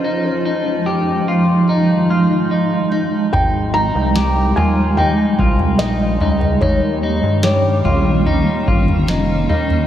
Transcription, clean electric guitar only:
\new Staff \with { instrumentName = "Clean electric guitar" } { \time 4/4 \key aes \major \tempo 4 = 73 ees'8 ees'8 g'8 f'8 ees'8 f'8 ees'8 ees'8 | ees'8 ees'8 g'8 f'8 ees'8 f'8 ees'8 ees'8 | ees'8 ees'8 g'8 f'8 ees'8 f'8 ees'8 ees'8 | }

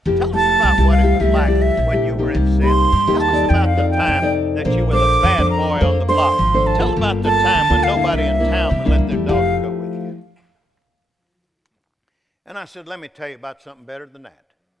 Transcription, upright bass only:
\new Staff \with { instrumentName = "Upright bass" } { \clef bass \time 4/4 \key f \major \tempo 4 = 104 f,,4 c,16 c,8. c,4 bes,,4 | c,4 g,16 ees,8. f,4 f,4 | bes,,4 f,16 f,8. f,4 aes,,4 | g,,4 d,16 d,8. c,4 c16 c,16 d,16 e,16 |
f,,8 r2. r8 | }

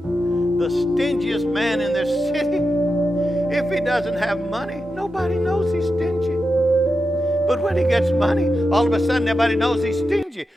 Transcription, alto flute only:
\new Staff \with { instrumentName = "Alto flute" } { \time 3/4 \key bes \lydian \tempo 4 = 70 f'4. bes'8 c''8 d''8~ | d''2~ d''8 r8 | a'4. c''8 d''4 | c''4 bes'4 a'4 | }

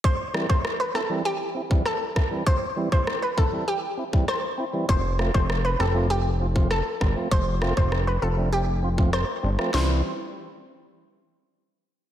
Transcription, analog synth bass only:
\new Staff \with { instrumentName = "Analog synth bass" } { \clef bass \time 4/4 \key c \major \tempo 4 = 99 r1 | r1 | f,,8. f,,8. f,,4.~ f,,16 r16 g,,16 r16 | f,,8. f,,8. f,,4.~ f,,16 r16 g,,16 r16 |
c,8 r2. r8 | }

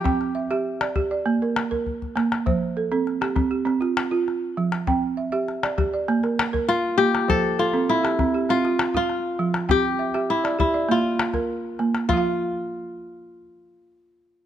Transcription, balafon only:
\new Staff \with { instrumentName = "Balafon" } { \time 4/4 \key f \major \tempo 4 = 100 << { g''8 e''16 e''8 d''8 d''8 bes'8. r4 | c''8 a'16 a'8 g'8 g'8 f'8. r4 | g''8 e''16 e''8 d''8 d''8 bes'8. r4 | c''8 a'16 a'8 g'8 g'8 f'8. r4 |
g''8 e''16 e''8 d''8 d''8 r4. r16 | <f f' f''>1 | } \\ { c'8 r16 g'8 r16 g'8 bes8 r16 bes'8 r16 bes8 | f8 r16 c'8 r16 c'8 c'8 r16 f'8 r16 f8 | c'8 r16 g'8 r16 g'8 bes8 r16 bes'8 r16 bes8 | f8 r16 c'8 r16 c'8 c'8 r16 f'8 r16 f8 |
c'8 r16 g'8 r16 g'8 bes8 r16 bes'8 r16 bes8 | r1 | } >> }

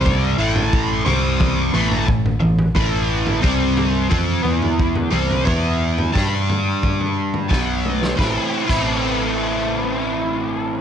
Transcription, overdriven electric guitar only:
\new Staff \with { instrumentName = "Overdriven electric guitar" } { \clef bass \time 4/4 \key a \minor \tempo 4 = 89 <c g c'>8 <a, e a>4 <c g c'>4 <a, e a>8 <a, e>8 <a, e>8 | <a, e a>4 <c g c'>4 <f c' f'>8 <e b e'>4 <c g c'>8 | <e b e'>4 <g d' g'>2 <b, fis b>4 | <a, e a c' e'>16 r8 <a, e a c' e'>2.~ <a, e a c' e'>16 | }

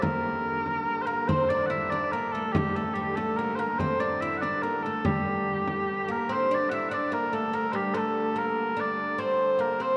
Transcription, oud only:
\new Staff \with { instrumentName = "Oud" } { \time 3/4 \key g \dorian \tempo 4 = 144 bes2~ bes8 bes8 | c'8 d'8 e'8 d'8 bes8 a8 | g8 a8 g8 a8 bes8 bes8 | c'8 d'8 e'8 d'8 bes8 a8 |
g2 r8 bes8 | c'8 d'8 e'8 d'8 bes8 a8 | bes8 g8 a4 bes8. r16 | d'4 c'4 bes8 c'8 | }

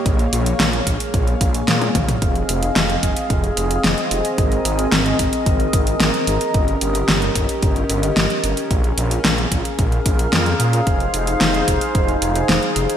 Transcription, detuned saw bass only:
\new Staff \with { instrumentName = "Detuned saw bass" } { \clef bass \time 4/4 \key f \minor \tempo 4 = 111 bes,,8 bes,,8 bes,,8 bes,,8 bes,,8 bes,,8 bes,8 bes,,8 | f,,8 f,,8 f,,8 f,,8 f,,8 f,,8 f,,8 f,,8 | aes,,8 aes,,8 aes,,8 aes,,8 aes,,8 aes,,8 aes,,8 aes,,8 | g,,8 g,,8 g,,8 g,,8 g,,8 g,,8 g,,8 g,,8 |
bes,,8 bes,,8 bes,,8 bes,,8 bes,,8 bes,,8 f,8 bes,8 | f,,8 f,,8 f,,8 f,,8 f,,8 f,,8 f,,8 f,,8 | }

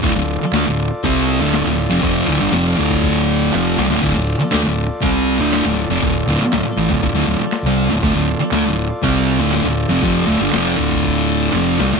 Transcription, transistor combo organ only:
\new Staff \with { instrumentName = "Transistor combo organ" } { \time 4/4 \key d \minor \tempo 4 = 120 <f' a' d''>1~ | <f' a' d''>1 | <f' a' d''>1~ | <f' a' d''>1 |
<f' a' d''>1~ | <f' a' d''>1 | }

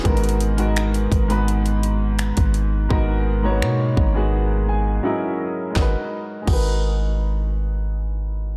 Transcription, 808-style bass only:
\new Staff \with { instrumentName = "808-style bass" } { \clef bass \time 4/4 \key gis \minor \tempo 4 = 84 gis,,4. gis,,4.~ gis,,16 gis,,8. | gis,,4 b,8 gis,,4. r4 | gis,,16 r8. gis,,2. | }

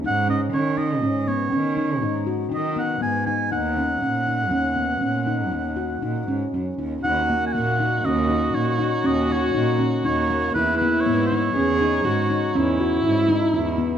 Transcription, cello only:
\new Staff \with { instrumentName = "Cello" } { \clef bass \time 7/4 \key ees \phrygian \tempo 4 = 120 aes,4 ees4 aes,4 ees4 aes,4 ees4 aes,4 | ees,4 bes,4 ees,4 bes,4 ees,4 bes,8 aes,8 ges,8 ees,8 | ees,8 r8 bes,4 ees,4 bes,8 r8 ees,4 bes,8 r8 ees,4 | fes,8 r8 aes,4 fes,4 aes,8 r8 fes,4 aes,8 r8 fes,4 | }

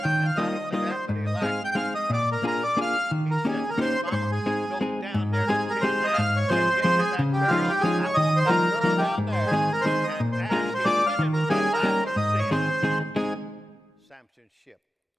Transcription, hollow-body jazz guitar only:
\new Staff \with { instrumentName = "Hollow-body jazz guitar" } { \time 3/4 \key aes \major \tempo 4 = 178 ees4 <g bes ees' f'>8 r8 <g bes ees' f'>8 r8 | aes,4 <aes c' ees' aes'>8 r8 <aes c' ees' aes'>8 r8 | bes,4 <bes d' f' aes'>8 r8 <bes d' f' aes'>8 r8 | ees4 <bes des' ees' g'>8 r8 <bes des' ees' g'>8 r8 |
aes,4 <aes c' ees' aes'>8 r8 <aes c' ees' aes'>8 r8 | aes,4 <aes c' ees' g' aes'>8 r8 <aes c' ees' g' aes'>8 r8 | aes,4 <f aes c' f' aes'>8 r8 <f aes c' f' aes'>8 r8 | des4 <f aes des' ees' f'>8 r8 <f aes des' ees' f'>8 r8 |
ees4 <f g bes ees' f'>8 r8 <f g bes ees' f'>8 r8 | aes,4 <ees aes c' ees' aes'>8 r8 <ees aes c' ees' aes'>8 r8 | bes,4 <aes bes d' f' aes'>8 r8 <aes bes d' f' aes'>8 r8 | ees4 <g bes des' ees' g'>8 r8 <g bes des' ees' g'>8 r8 |
aes,4 <ees aes c' ees' aes'>8 r8 <ees aes c' ees' aes'>8 r8 | <aes c' ees' aes'>8 r2 r8 | }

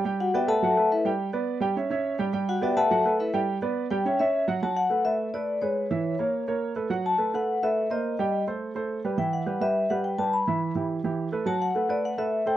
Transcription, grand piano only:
\new Staff \with { instrumentName = "Grand piano" } { \time 4/4 \key d \major \tempo 4 = 210 <g g' g''>4 <b b' d''>8 <a a' b'>8 <fis fis' fis''>8 <a a' b'>4 <g g' g''>8~ | <g g' g''>8 <b b' d''>4 <g g' g''>8 <cis' cis'' e''>8 <cis' cis'' e''>4 <g g' g''>8 | <g g' g''>4 <b b' d''>8 <a a' b'>8 <fis fis' fis''>8 <a a' b'>4 <g g' g''>8~ | <g g' g''>8 <b b' d''>4 <g g' g''>8 <cis' cis'' e''>8 <cis' cis'' e''>4 <fis fis' fis''>8 |
<fis fis' fis''>4 <a a' b'>8 <a a' b'>4 <a a' b'>4 <gis gis' b'>8~ | <gis gis' b'>8 <e e' e''>4 <bes bes' cis''>4 <bes bes' des''>4 <a a' b'>8 | <fis fis' fis''>4 <a a' b'>8 <a a' b'>4 <a a' b'>4 <bes bes' c''>8~ | <bes bes' c''>8 <g g' g''>4 <a a' c''>4 <a a' c''>4 <g g' b'>8 |
<e e' e''>4 <g g' b'>8 <g g' b'>4 <g g' b'>4 <g g' b'>8~ | <g g' b'>8 <e e' e''>4 <e e' g'>4 <e e' g'>4 <a a' b'>8 | <fis fis' fis''>4 <a a' b'>8 <a a' b'>4 <a a' b'>4 <a a' c''>8 | }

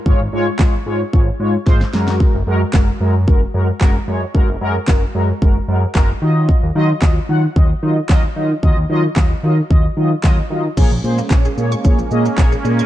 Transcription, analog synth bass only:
\new Staff \with { instrumentName = "Analog synth bass" } { \clef bass \time 4/4 \key bes \minor \tempo 4 = 112 aes,,16 aes,,16 aes,8 aes,,8 aes,8 aes,,8 aes,8 aes,,8 ges,8~ | ges,16 ges,,16 ges,8 ges,,8 ges,8 ges,,8 ges,8 ges,,8 ges,8 | ges,,16 ges,,16 ges,8 ges,,8 ges,8 ges,,8 ges,8 ges,,8 ees8~ | ees16 ees,16 ees8 ees,8 ees8 ees,8 ees8 ees,8 ees8 |
ees,16 ees,16 ees8 ees,8 ees8 ees,8 ees8 ees,8 ees8 | bes,,16 bes,,16 bes,8 bes,,8 bes,8 bes,,8 bes,8 bes,,8 bes,8 | }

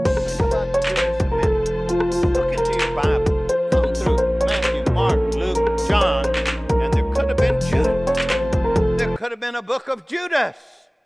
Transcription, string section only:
\new Staff \with { instrumentName = "String section" } { \time 4/4 \key f \phrygian \tempo 4 = 131 << { <f c'' a''>1~ | <f c'' a''>1 | bes1~ | bes1 |
<f c'' a''>1 | } \\ { f'1~ | f'1 | des'1 | ees'1 |
f'1 | } >> }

